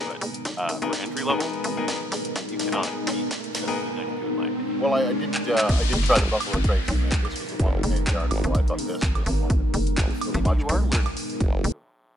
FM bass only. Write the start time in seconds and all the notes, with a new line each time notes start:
Already playing: F#1
0.21 F#1
0.45 B1
0.69 G#1
0.82 G#1
1.40 G#1
1.64 G#1
1.88 G#1
2.12 F#1
2.36 G#1
2.72 G#1
3.07 B1
5.69 G#1
5.93 F#1
6.53 G#1
6.88 B1
7.83 F#1
8.07 B1
8.44 G#1
9.02 G#1
9.26 G#1
9.50 G#1
9.74 F#1
10.34 G#1
10.69 B1
11.64 F#1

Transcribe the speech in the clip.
But uh, for entry level, you cannot beat 1792 in my opinion. Well, I, I did. Uh, I did try the Buffalo Trace, and I, this was the one that made the article. I thought It's- this was yeah. the one that was was the Maybe much you are better. learning a thing or two.